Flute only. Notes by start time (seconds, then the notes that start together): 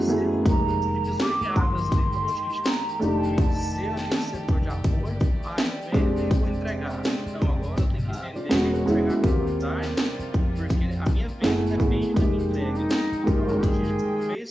0.50 A#5
1.22 D6
1.59 C6
2.68 A#5
3.04 A5
12.55 D4
12.76 D#4
13.28 F4
13.65 G#4